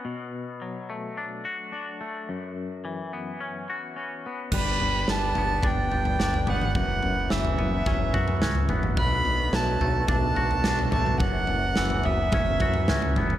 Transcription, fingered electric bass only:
X:1
M:4/4
L:1/8
Q:1/4=108
K:Bm
V:1 name="Fingered electric bass" clef=bass
z8 | z8 | G,,, G,,, G,,, G,,, G,,, G,,, G,,, G,,, | F,,, F,,, F,,, F,,, F,,, F,, C,, F,,, |
B,,, B,,, B,,, B,,, B,,, B,,, B,,, B,,, | F,,, F,,, F,,, F,,, F,,, F,, C,, F,,, |]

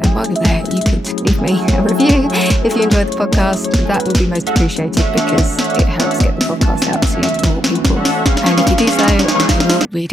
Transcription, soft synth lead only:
X:1
M:4/4
L:1/16
Q:"Swing 16ths" 1/4=146
K:F#m
V:1 name="Soft synth lead"
g2 z e2 z e2 z8 | c2 z c2 z c3 A2 z c4 | e2 z c2 z B2 z8 | e2 z e2 z e2 z c3 e3 z |
a3 e2 z e2 z8 | ^e2 z e2 z e2 z c2 z e3 z |]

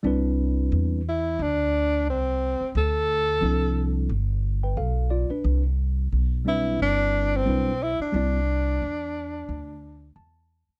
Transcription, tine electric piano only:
X:1
M:4/4
L:1/16
Q:"Swing 16ths" 1/4=89
K:C
V:1 name="Tine electric piano"
[G,CDEB]6 z8 z2 | z4 [F,CDEA]4 z3 [Bg] [Af]2 [Fd] [DB]- | [DB] z4 z [G,CDEB]6 [G,CDEB]2 z2 | [G,CDEd]2 z8 z2 a4 |]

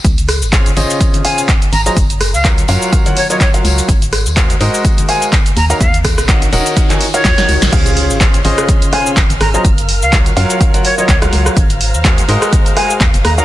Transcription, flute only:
X:1
M:4/4
L:1/16
Q:"Swing 16ths" 1/4=125
K:Db
V:1 name="Flute"
z8 z2 a z3 b b | z3 f z6 d d d z3 | z8 z2 a z3 b b | f z8 z2 d4 z |
z8 z2 a z3 b b | z3 f z6 d d d z3 | z8 z2 a z3 b b |]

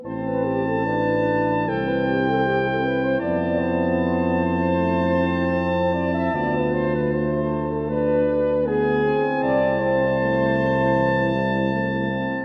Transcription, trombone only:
X:1
M:4/4
L:1/8
Q:1/4=78
K:Am
V:1 name="Trombone"
C2 D2 C4 | B,4 A, C3 | B, z A,2 D2 B, C- | C2 A,2 E, G, A, C |]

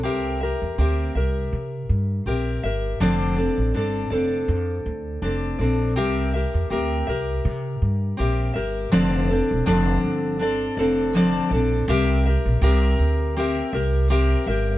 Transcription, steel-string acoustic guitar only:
X:1
M:4/4
L:1/8
Q:"Swing 16ths" 1/4=81
K:F
V:1 name="Steel-string acoustic guitar"
[CGBe] [GBe] [CGBe] [GBe]3 [CGBe] [GBe] | [D,F,CDAd] [CDAd] [CDAd] [CDAd]3 [CDAd] [CDAd] | [CGBe] [GBe] [CGBe] [GBe]3 [CGBe] [GBe] | [D,F,CDAd] [CDAd] [D,F,CDAd]2 [CDAd] [CDAd] [D,F,CDAd] [CDAd] |
[CGBe] [GBe] [CGBe]2 [CGBe] [GBe] [CGBe] [GBe] |]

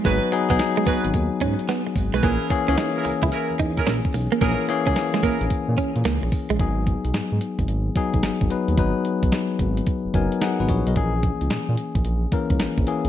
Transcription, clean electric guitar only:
X:1
M:4/4
L:1/16
Q:"Swing 16ths" 1/4=110
K:G#m
V:1 name="Clean electric guitar"
G, z2 B, z G, B, z3 C z B, z2 G, | A, z2 C D z2 E z2 D z C z2 A, | A, z2 C z G, A, z3 C z A, z2 G, | z16 |
z16 | z16 |]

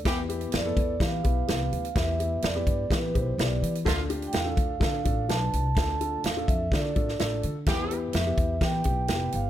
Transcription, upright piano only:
X:1
M:4/4
L:1/16
Q:1/4=126
K:Ephr
V:1 name="Upright piano"
[B,EG]2 [B,EG]2 z [B,EA]2 z [B,EG]2 [B,EG]2 [E,B,G]3 z | [B,EG]2 [B,EG]2 z [B,EG]2 z [B,EG]2 [B,EG]2 [B,EG]3 z | [DFA]2 [DFG]2 z [DFA]2 z [DFA]2 [DFA]2 [DFB]3 z | [DFA]2 [DFA]2 z [DFA]2 z [DFA]2 [DFA]2 [DFA]3 z |
[B,EG]2 [B,EG]2 z [B,EG]2 z [B,EG]2 [B,EG]2 [B,EFG]3 z |]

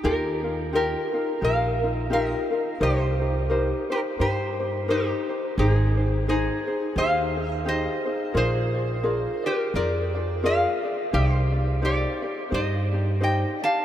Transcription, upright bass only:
X:1
M:4/4
L:1/8
Q:"Swing" 1/4=86
K:Eb
V:1 name="Upright bass" clef=bass
E,,4 B,,,4 | C,,4 G,,4 | A,,,4 E,,4 | B,,,4 F,,4 |
C,,4 G,,4 |]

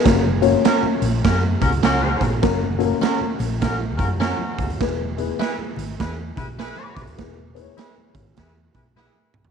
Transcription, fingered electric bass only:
X:1
M:4/4
L:1/16
Q:"Swing" 1/4=101
K:F#mix
V:1 name="Fingered electric bass" clef=bass
F,,,4 z2 A,,,2 F,,2 C,,2 C,,2 A,,,2 | F,,,4 z2 A,,,4 F,,3 z C,, D,,, | E,,,4 z2 G,,,2 E,,2 B,,,3 z B,,, D,,, | E,,,4 z2 G,,,2 E,,2 B,,,3 z B,,, z |]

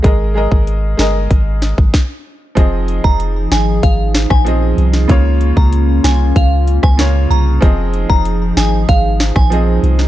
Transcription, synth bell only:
X:1
M:4/4
L:1/16
Q:1/4=95
K:Fm
V:1 name="Synth bell"
z16 | z3 b z2 a z f z2 a z4 | z3 b z2 a z f z2 a z2 b z | z3 b z2 a z f z2 a z4 |]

